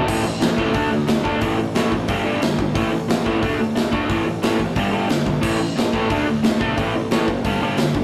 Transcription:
0.07 A1 A2 E3 A3, kick, crash
0.24 A2 E3
0.40 A1 A2 E3, snare, open hi-hat
0.57 C#2 A2 E3 A3, kick
0.74 D2 D3 A3 D4, kick, open hi-hat
0.91 D2 D3 A3
1.07 D2 D3 A3, snare, open hi-hat
1.24 D2 D3 A3 D4, kick
1.41 A1 A2 E3 A3, kick, open hi-hat
1.58 A1 A2 E3
1.75 A1 A2 E3 A3, snare, open hi-hat
1.92 A1 A2 E3, kick
2.08 G1 G2 D3 G3, kick, open hi-hat
2.25 G1 G2 D3 G3
2.41 G1 G2 D3, snare, open hi-hat
2.58 G1 G2 D3, kick
2.75 A1 A2 E3 A3, kick, open hi-hat
2.91 A2 E3
3.08 A1 A2 E3, snare, open hi-hat
3.25 A1 A2 E3 A3, kick
3.42 D2 D3 A3 D4, kick, open hi-hat
3.58 D2 D3 A3
3.75 D2 D3 A3, snare, open hi-hat
3.91 D2 D3 A3 D4, kick
4.09 A1 A2 E3 A3, kick, open hi-hat
4.25 A1 A2 E3
4.42 A1 A2 E3 A3, snare, open hi-hat
4.58 A1 A2 E3, kick
4.76 G1 G2 D3 G3, kick, open hi-hat
4.91 G1 G2 D3 G3
5.09 G1 G2 D3, snare, open hi-hat
5.26 B1 G2 D3, kick
5.41 A1 A2 E3 A3, kick, crash
5.59 A2 E3
5.76 A1 A2 E3, snare, open hi-hat
5.93 A1 A2 E3 A3, kick
6.10 D2 D3 A3 D4, kick, open hi-hat
6.27 D2 D3 A3
6.43 D2 D3 A3, snare, open hi-hat
6.60 B1 D3 A3 D4, kick
6.77 A1 A2 E3 A3, kick, open hi-hat
6.95 A1 A2 E3
7.11 A1 A2 E3 A3, snare, open hi-hat
7.28 F#1 A2 E3, kick
7.44 G1 G2 D3 G3, kick, open hi-hat
7.61 G1 G2 D3 G3
7.77 G1 G2 D3, snare, open hi-hat
7.95 G1 G2 D3, kick

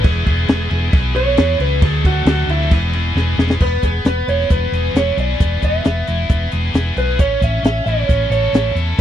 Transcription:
0.03 E1 B3 E4 G#4, kick, crash
0.26 E1 B3 E4 G#4, kick, crash
0.47 E1 B3 E4 G#4, snare, crash
0.70 E1 B3 E4 G#4, crash
0.91 B1 B3 E4 G#4, kick, crash
1.14 B3 E4 G#4 C#5, crash
1.37 E2 B3 E4 G#4, snare, crash
1.59 C#2 B3 E4 G#4 B4, crash
1.82 D2 F#3 A3 D4 G#4 A4, kick, crash
2.05 F#3 A3 D4 F#4 A4, kick, crash
2.25 D2 F#3 A3 D4 F#4 A4, snare, crash
2.47 D2 F#3 A3 D4 E4 A4, crash
2.62 snare
2.71 E1 E3 B3 E4 G#4, kick, crash
2.93 E3 B3 E4 G#4, snare, crash
3.15 E1 E3 B3 E4 G#4, snare
3.38 E1 E3 B3 E4 G#4, snare
3.50 snare
3.60 E1 B3 B4, kick, crash
3.83 E1 B3 G#4, kick, closed hi-hat
4.04 E1 B3 B4, snare, closed hi-hat
4.28 E1 E4 C#5, closed hi-hat
4.41 snare
4.50 E1 B3 B4, kick, closed hi-hat
4.72 E1 G#4, snare, closed hi-hat
4.94 E1 E4 C#5, snare, closed hi-hat
5.17 B1 G#4 D5, closed hi-hat
5.40 E1 B3, kick, closed hi-hat
5.62 E1 B3 E5, kick, closed hi-hat
5.85 E1 B3, snare, closed hi-hat
6.07 E1 E4, closed hi-hat
6.29 E1 B3, kick, closed hi-hat
6.52 E1 G#4, closed hi-hat
6.74 E1 E4, snare, closed hi-hat
6.96 B1 G#4 B4, closed hi-hat
7.19 A1 C#4 C#5, kick, closed hi-hat
7.41 A1 C#4 E5, kick, closed hi-hat
7.63 A1 C#4 E5, snare, closed hi-hat
7.86 A1 E4 C#5, closed hi-hat
8.08 A1 C#4, kick, closed hi-hat
8.30 A1 A4 C#5, closed hi-hat
8.53 A1 E4, snare, closed hi-hat
8.75 E2 A4, closed hi-hat

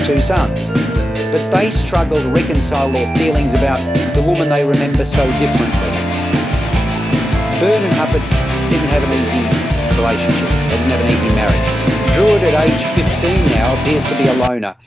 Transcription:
0.00 D5
0.17 A1, kick, closed hi-hat
0.36 A1 C5, kick, closed hi-hat
0.56 closed hi-hat
0.69 A#4
0.75 snare, closed hi-hat
0.94 A2, kick, closed hi-hat
0.99 C5
1.15 A4, closed hi-hat
1.36 closed hi-hat
1.54 snare, closed hi-hat
1.74 A#1, kick, closed hi-hat
1.94 C2, kick, closed hi-hat
2.15 A#4, closed hi-hat
2.35 C5, snare, closed hi-hat
2.55 E2, kick, closed hi-hat
2.74 A5, closed hi-hat
2.95 G5, closed hi-hat
3.15 F5, snare, closed hi-hat
3.35 D2, kick, closed hi-hat
3.54 F2 E5, kick, closed hi-hat
3.75 closed hi-hat
3.86 D5
3.95 snare, closed hi-hat
4.14 D3 E5, kick, closed hi-hat
4.35 D5, closed hi-hat
4.54 closed hi-hat
4.74 snare, closed hi-hat
4.94 D3, kick, closed hi-hat
5.12 D2 D3 F3 A3 D4 F4 F5, kick, closed hi-hat
5.17 D4 F4
5.33 A3 D4 F4 F5, closed hi-hat
5.52 D3 F3 A3 D4 F4, snare, closed hi-hat
5.57 F4 G5
5.73 F2 A3 D4 F4, kick, closed hi-hat
5.77 A3
5.92 F3 A3 D4 F4 F5, closed hi-hat
6.12 A3 D4 F4, closed hi-hat
6.18 A5
6.32 D3 F3 A3 D4 F4 G5, snare, closed hi-hat
6.52 A1 A3 D4 F4, kick, closed hi-hat
6.72 A1 A2 E3 A3 C4 E4 G5, kick, closed hi-hat
6.76 E4
6.91 C4 E4, closed hi-hat
6.96 A5
7.10 E3 A3 C4 E4, snare, closed hi-hat
7.15 E4
7.31 A2 C4 E4, kick, closed hi-hat
7.35 A3 F5
7.51 E3 C4 E4, closed hi-hat
7.56 E5
7.70 C4 E4, closed hi-hat
7.76 E5
7.89 A2 E3 C4 E4, snare, closed hi-hat
7.93 E3 A3 C4 E4
8.09 A#1 C4 E4, kick, closed hi-hat
8.13 A3 C4
8.29 C2 C3 E3 G3 C4 E4 G4, kick, closed hi-hat
8.33 C4 E4
8.49 C4 E4 G4, closed hi-hat
8.70 E3 G3 C4 E4 G4, snare, closed hi-hat
8.74 E4
8.90 E2 G3 C4 E4 G4, kick, closed hi-hat
9.09 E3 C4 E4 G4 A4, closed hi-hat
9.29 C4 E4 G4 F5, closed hi-hat
9.38 E5
9.50 C3 E3 G3 C4 E4 G4, snare, closed hi-hat
9.69 D2 F3 A#3 D4 F4 A#4, kick, closed hi-hat
9.74 D3
9.78 D5
9.89 F2 D3 F3 A#3 D4 A#4, kick, closed hi-hat
9.93 F4
10.10 A#3 D4 A#4, closed hi-hat
10.18 D5
10.29 D3 F3 A#3 D4 F4 A#4, snare, closed hi-hat
10.46 D3 D4 F4 G4 A#4
10.50 A#3 D4 A4, kick, closed hi-hat
10.68 E2 B2 E3 G#3 B3 D4 G#4, closed hi-hat
10.72 E4
10.89 D4 G#4, closed hi-hat
10.94 B4 D5
11.09 E2 B2 E3 G#3 B3 D4 E4 G#4, snare, closed hi-hat
11.16 C5
11.27 B1 E3 G#3 D4 E4 G#4, kick, closed hi-hat
11.47 A1 C4 E4 A4, kick, closed hi-hat
11.52 A4 C5
11.67 E3 G3 C4 E4, closed hi-hat
11.78 closed hi-hat
11.87 C4 E4 A4, snare, closed hi-hat
11.91 A4 C5
12.07 A1 E3 G3 C4 E4 A4 C5 E5, kick, closed hi-hat
12.18 closed hi-hat
12.27 closed hi-hat
12.37 closed hi-hat
12.45 E3 G3 C4 E4 A4, closed hi-hat
12.50 E4
12.58 snare, closed hi-hat
12.67 C4 E4 A4 C5 E5, snare, closed hi-hat
12.78 closed hi-hat
12.84 E3 G3 C4 E4, closed hi-hat
12.97 B1, kick
13.05 E1 G3 B3 E4 E5 A5, kick, closed hi-hat
13.17 closed hi-hat
13.24 E3 G3 D4 E4 E5, closed hi-hat
13.29 G5
13.36 E1, kick
13.44 G3 B3 E4, snare, closed hi-hat
13.55 E1, kick, closed hi-hat
13.64 E3 G3 B3 D4 E4, closed hi-hat
13.75 closed hi-hat
13.84 E1, closed hi-hat
13.95 closed hi-hat
14.05 E3 G3 B3 D4 E4 D5 F5, closed hi-hat
14.15 closed hi-hat
14.24 G3 B3 E4 C5 E5, snare, closed hi-hat
14.43 A1 G3 E4, closed hi-hat

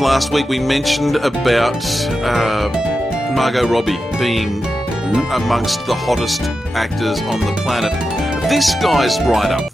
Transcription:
Already playing: D5
0.06 D2 D3 F3 C4 D4 A4
0.31 D3 F3 C4 D4 A4
0.57 A1 D3 F3 C4 D4 A4
0.83 D3 F3 C4 D4 A4
0.97 C4 D4 A4
1.08 D2 D3 F3 C4 D4 A4
1.33 C2 D3 F3 C4 D4 F4 A4
1.48 G4
1.58 A#1 D3 F3 C4 D4 A4
1.74 A4
1.84 A1 D3 F3 C4 D4 A4
1.98 C4 D4 A4
2.09 G1 D3 F3 A#3 D4 G4 A#4
2.34 A#1 D3 F3 A#3 D4 G4 C5
2.48 D5
2.60 D2 D3 F3 A#3 D4 G4
2.74 E5
2.85 F2 D3 F3 A#3 D4 G4
2.99 A#3 D4 G4, muted upright bass stroke
3.10 A#2 D3 F3 A#3 D4 A4 F5
3.35 A2 D3 F3 A#3 D4 A4
3.60 F2 D3 F3 A#3 D4 A4 D5
3.86 G2 D3 F3 A#3 D4 A4 C5
4.00 A#3 D4 A4
4.11 A2 C#3 E3 A3 C#4 G4 C#5
4.36 F2 C#3 E3 A3 C#4 G4 A4
4.61 C#2 C#3 E3 A3 C#4 G4 C#5
4.87 A1 C#3 E3 A3 C#4 G4
4.91 A#4
5.01 A3 C#4 G4
5.12 F1 F3 C4 E4 A4 C5
5.38 G1 F3 C4 E4 A4
5.63 A1 F3 C4 E4 A4 D5
5.77 muted upright bass stroke
5.88 C2 F3 C4 E4 A4 C5
6.02 C4 E4 A4
6.14 E2 E3 B3 D4 G#4 D5
6.39 D2 E3 B3 D4 G#4 B4
6.64 E2 E3 B3 D4 G#4
6.90 G#2 E3 B3 D4 G#4
7.04 B3 D4 G#4
7.15 A2 C#3 E3 A3 C#4 G4 A4
7.32 A#4
7.41 G2 C#3 E3 A3 C#4 G4 C#5
7.57 D5
7.66 F2 C#3 E3 A3 C#4 G4 C#5
7.80 E5, muted upright bass stroke
7.91 E2 C#3 E3 A3 C#4 G4 G5
8.01 G4 A#5
8.06 A3 C#4
8.10 A5
8.16 D2 D3 F3 C4 D4 A4 G5
8.32 C5
8.41 G2 D3 F3 C4 D4 A4 E5
8.56 A5
8.67 F2 D3 F3 C4 D4 A4 G5
8.81 F#5
8.92 E2 D3 F3 C4 D4 A4 F5
9.06 C4 D4 A4 E5
9.17 D2 D3 F3 C4 D4 A4 F5
9.34 G5
9.42 C2 D3 F3 C4 D4 A4 E5
9.58 D5

